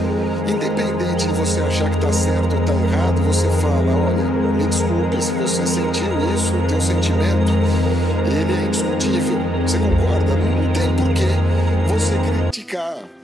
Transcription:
0.00 12.51 F2 medium
0.00 12.51 D#3 medium
0.00 10.83 G#3 medium
0.00 12.51 G#3 medium
0.00 12.51 C4 medium
0.00 12.51 A#4 medium
9.91 taiko medium
10.58 12.51 A#3 medium

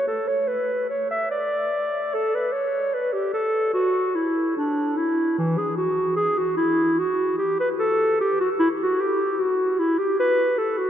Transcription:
0.07 0.29 A4 medium
0.28 0.49 C#5 medium
0.48 0.89 B4 medium
0.89 1.10 C#5 medium
1.11 1.30 E5 medium
1.31 2.15 D5 medium
2.14 2.36 A4 medium
2.34 2.54 B4 medium
2.52 2.95 C#5 medium
2.94 3.14 B4 medium
3.13 3.33 G4 medium
3.33 3.73 A4 medium
3.73 4.16 F#4 medium
4.15 4.56 E4 medium
4.57 4.99 D4 medium
4.97 5.37 E4 medium
5.38 5.59 E3 medium
5.58 5.76 G#4 medium
5.77 6.16 F#4 medium
6.16 6.39 G#4 medium
6.38 6.56 F#4 medium
6.57 7.00 E4 medium
6.98 7.37 F#4 medium
7.38 7.58 G4 medium
7.60 7.69 B4 medium
7.79 8.18 A4 medium
8.20 8.39 G4 medium
8.40 8.49 F#4 medium
8.59 8.68 E4 medium
8.81 9.02 F#4 medium
9.01 9.41 G4 medium
9.40 9.81 F#4 medium
9.79 10.00 E4 medium
9.98 10.18 G4 medium
10.19 10.59 B4 loud
10.58 10.79 A4 medium
10.78 10.89 F#4 medium

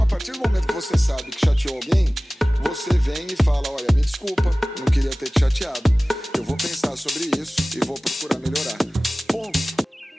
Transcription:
0.09 closed hi-hat soft
0.09 shaker soft
0.20 shaker medium
0.34 closed hi-hat soft
0.34 shaker soft
0.44 kick loud
0.44 cross-stick medium
0.44 closed hi-hat medium
0.44 shaker soft
0.58 shaker soft
0.69 cross-stick medium
0.69 shaker medium
0.83 closed hi-hat soft
0.83 shaker soft
0.94 kick loud
0.94 closed hi-hat medium
0.94 shaker soft
1.08 shaker soft
1.18 shaker medium
1.32 closed hi-hat soft
1.32 shaker soft
1.43 kick loud
1.43 closed hi-hat medium
1.43 shaker soft
1.57 shaker soft
1.67 shaker medium
1.82 closed hi-hat soft
1.82 shaker soft
1.92 kick loud
1.92 closed hi-hat medium
1.92 shaker soft
2.06 closed hi-hat soft
2.06 shaker soft
2.17 shaker medium
2.30 closed hi-hat soft
2.30 shaker soft
2.41 kick loud
2.41 cross-stick medium
2.41 closed hi-hat medium
2.41 shaker soft
2.55 shaker soft
2.66 cross-stick medium
2.66 shaker medium
2.80 closed hi-hat medium
2.80 shaker soft
2.90 kick loud
2.90 closed hi-hat medium
2.90 shaker soft
3.04 shaker soft
3.15 shaker medium
3.29 closed hi-hat medium
3.29 shaker soft
3.40 kick loud
3.40 closed hi-hat medium
3.40 shaker soft
3.54 shaker soft
3.64 shaker medium
3.78 closed hi-hat soft
3.78 shaker soft
3.89 kick loud
3.89 closed hi-hat medium
3.89 shaker soft
4.03 closed hi-hat soft
4.03 shaker soft
4.13 shaker medium
4.27 closed hi-hat soft
4.27 shaker soft
4.38 kick loud
4.38 cross-stick medium
4.38 closed hi-hat medium
4.38 shaker soft
4.52 closed hi-hat soft
4.52 shaker soft
4.63 cross-stick medium
4.63 shaker medium
4.77 closed hi-hat medium
4.77 shaker soft
4.87 kick loud
4.87 closed hi-hat medium
4.87 shaker soft
5.01 closed hi-hat soft
5.01 shaker soft
5.12 shaker medium
5.26 closed hi-hat medium
5.26 shaker soft
5.36 kick loud
5.36 closed hi-hat medium
5.36 shaker soft
5.50 closed hi-hat soft
5.50 shaker soft
5.61 shaker medium
5.75 closed hi-hat medium
5.75 shaker soft
5.85 kick loud
5.85 closed hi-hat medium
5.85 shaker soft
5.99 closed hi-hat soft
5.99 shaker soft
6.10 cross-stick medium
6.10 shaker medium
6.24 closed hi-hat medium
6.24 shaker soft
6.34 kick loud
6.34 closed hi-hat medium
6.34 shaker soft
6.49 high conga medium
6.49 shaker soft
6.59 open hi-hat loud
6.59 shaker medium
6.73 closed hi-hat medium
6.73 tambourine medium
6.73 shaker soft
6.84 kick loud
6.84 closed hi-hat medium
6.84 shaker soft
6.98 shaker soft
7.09 open hi-hat loud
7.09 tambourine medium
7.09 shaker medium
7.22 closed hi-hat medium
7.22 tambourine soft
7.22 shaker soft
7.33 kick loud
7.33 closed hi-hat medium
7.33 shaker soft
7.47 shaker soft
7.57 open hi-hat loud
7.57 tambourine medium
7.57 high conga medium
7.57 shaker medium
7.71 closed hi-hat medium
7.71 tambourine medium
7.71 shaker soft
7.82 kick loud
7.82 closed hi-hat medium
7.82 shaker soft
7.96 closed hi-hat soft
7.96 shaker soft
8.07 open hi-hat loud
8.07 tambourine medium
8.07 shaker medium
8.20 closed hi-hat medium
8.20 tambourine medium
8.20 shaker soft
8.31 kick loud
8.31 closed hi-hat medium
8.31 shaker soft
8.45 high conga loud
8.45 shaker soft
8.56 open hi-hat loud
8.56 tambourine medium
8.56 shaker medium
8.69 closed hi-hat medium
8.69 tambourine soft
8.69 shaker soft
8.80 kick loud
8.80 closed hi-hat medium
8.80 shaker soft
8.94 low conga medium
8.94 shaker soft
9.05 open hi-hat loud
9.05 tambourine medium
9.05 shaker medium
9.19 closed hi-hat medium
9.19 tambourine soft
9.19 shaker soft
9.29 kick loud
9.29 closed hi-hat medium
9.29 shaker soft
9.44 shaker soft
9.54 open hi-hat loud
9.54 tambourine medium
9.54 high conga medium
9.54 shaker medium
9.68 closed hi-hat medium
9.68 tambourine medium
9.68 shaker soft
9.79 kick loud
9.79 closed hi-hat medium
9.79 shaker soft

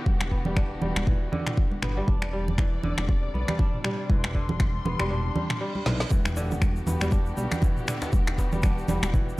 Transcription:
0.00 1.31 D3 medium
0.00 2.04 E3 medium
0.00 0.31 B3 medium
0.00 2.04 B3 medium
0.00 0.56 D4 loud
0.00 2.04 F#4 medium
0.00 2.04 G4 medium
0.06 0.77 E1 loud
0.06 kick loud
0.06 high conga medium
0.21 finger snap medium
0.21 muted conga medium
0.31 1.82 B3 medium
0.31 kick medium
0.45 0.81 G3 loud
0.45 low conga loud
0.56 2.07 D4 loud
0.56 finger snap medium
0.56 kick loud
0.56 muted conga soft
0.56 high conga loud
0.82 0.92 E1 medium
0.82 1.37 G3 loud
0.82 low conga loud
0.96 1.27 E1 loud
0.96 finger snap medium
0.96 muted conga medium
0.96 high conga loud
1.07 1.37 E3 medium
1.07 kick loud
1.07 mid tom medium
1.32 2.13 D3 loud
1.32 low conga loud
1.46 finger snap medium
1.46 mid tom medium
1.46 muted conga soft
1.57 kick loud
1.71 high conga medium
1.82 2.01 G1 medium
1.82 3.33 B3 medium
1.82 finger snap medium
1.82 mid tom medium
1.82 muted conga soft
1.97 2.13 G3 loud
2.08 2.78 E1 loud
2.08 6.07 C3 medium
2.08 6.07 G3 medium
2.08 3.59 D4 loud
2.08 6.07 D4 medium
2.08 4.08 D5 medium
2.08 kick loud
2.08 high conga medium
2.22 finger snap medium
2.22 muted conga medium
2.33 2.89 G3 medium
2.48 low conga loud
2.58 2.89 E3 medium
2.58 finger snap medium
2.58 kick loud
2.58 muted conga soft
2.58 high conga medium
2.83 2.94 E1 medium
2.83 4.33 D3 loud
2.83 low conga medium
2.98 3.29 E1 loud
2.98 finger snap medium
2.98 muted conga soft
2.98 high conga medium
3.09 kick loud
3.34 3.44 B1 medium
3.34 4.85 B3 medium
3.34 high conga medium
3.48 3.83 G3 loud
3.48 finger snap medium
3.48 muted conga soft
3.48 low conga medium
3.59 5.10 D4 loud
3.59 kick loud
3.59 low conga medium
3.73 mid tom medium
3.84 4.40 G3 medium
3.84 finger snap medium
3.84 mid tom loud
3.84 muted conga soft
4.09 4.80 E1 loud
4.09 4.40 E3 medium
4.09 6.09 C6 medium
4.09 kick loud
4.09 high conga medium
4.24 finger snap medium
4.24 muted conga medium
4.35 6.16 D3 loud
4.35 kick medium
4.49 low conga loud
4.60 finger snap medium
4.60 kick loud
4.60 muted conga soft
4.60 high conga medium
4.85 4.95 E1 medium
4.85 6.71 B3 medium
4.85 low conga loud
4.99 5.31 E1 loud
4.99 5.35 G3 loud
4.99 finger snap medium
4.99 muted conga medium
4.99 high conga loud
5.10 6.78 D4 medium
5.10 mid tom medium
5.10 reverse cymbal medium
5.36 5.59 G3 medium
5.36 low conga loud
5.50 finger snap medium
5.50 mid tom medium
5.50 muted conga soft
5.61 5.74 G3 loud
5.75 6.16 G3 medium
5.75 high conga medium
5.86 6.05 B1 medium
5.86 6.10 E3 medium
5.86 snare medium
5.86 mid tom loud
5.86 muted conga soft
6.00 snare medium
6.10 6.82 E1 loud
6.10 9.39 E3 medium
6.10 6.41 E3 medium
6.10 9.39 B3 medium
6.10 9.39 F#4 medium
6.10 9.39 G4 medium
6.10 kick loud
6.10 high conga medium
6.10 shaker medium
6.25 finger snap medium
6.25 muted conga medium
6.25 djembe tone medium
6.25 shaker soft
6.36 7.87 D3 loud
6.36 djembe slap medium
6.36 shaker loud
6.51 low conga loud
6.51 shaker soft
6.61 finger snap medium
6.61 kick loud
6.61 muted conga soft
6.61 high conga loud
6.61 shaker soft
6.76 shaker soft
6.87 6.97 E1 medium
6.87 8.38 B3 medium
6.87 djembe slap medium
6.87 djembe tone medium
6.87 low conga loud
6.87 shaker medium
7.01 7.32 E1 medium
7.01 7.36 G3 loud
7.01 finger snap medium
7.01 muted conga soft
7.01 high conga loud
7.01 shaker soft
7.11 8.63 D4 medium
7.11 kick loud
7.11 shaker soft
7.26 shaker soft
7.37 7.48 B1 medium
7.37 7.93 G3 loud
7.37 high conga medium
7.37 shaker medium
7.51 finger snap medium
7.51 muted conga soft
7.51 low conga medium
7.51 shaker soft
7.62 7.93 E3 medium
7.62 kick loud
7.62 low conga loud
7.62 shaker medium
7.77 mid tom medium
7.77 shaker soft
7.88 9.38 D3 medium
7.88 finger snap medium
7.88 mid tom medium
7.88 muted conga medium
7.88 shaker medium
8.02 djembe slap loud
8.02 shaker soft
8.13 8.84 E1 loud
8.13 kick loud
8.13 high conga loud
8.13 shaker medium
8.27 finger snap medium
8.27 muted conga medium
8.27 djembe tone medium
8.27 shaker soft
8.38 9.39 B3 medium
8.38 kick medium
8.38 djembe slap medium
8.38 shaker medium
8.52 8.87 G3 loud
8.52 low conga loud
8.52 shaker soft
8.63 9.39 D4 loud
8.63 finger snap medium
8.63 kick loud
8.63 muted conga soft
8.63 high conga loud
8.63 shaker medium
8.78 shaker soft
8.88 8.99 E1 medium
8.88 9.39 G3 loud
8.88 djembe slap medium
8.88 djembe tone medium
8.88 low conga loud
8.88 shaker medium
9.03 9.34 E1 loud
9.03 finger snap medium
9.03 muted conga medium
9.03 high conga loud
9.03 shaker soft
9.14 9.39 E3 medium
9.14 kick loud
9.14 mid tom medium
9.14 shaker soft
9.29 shaker soft

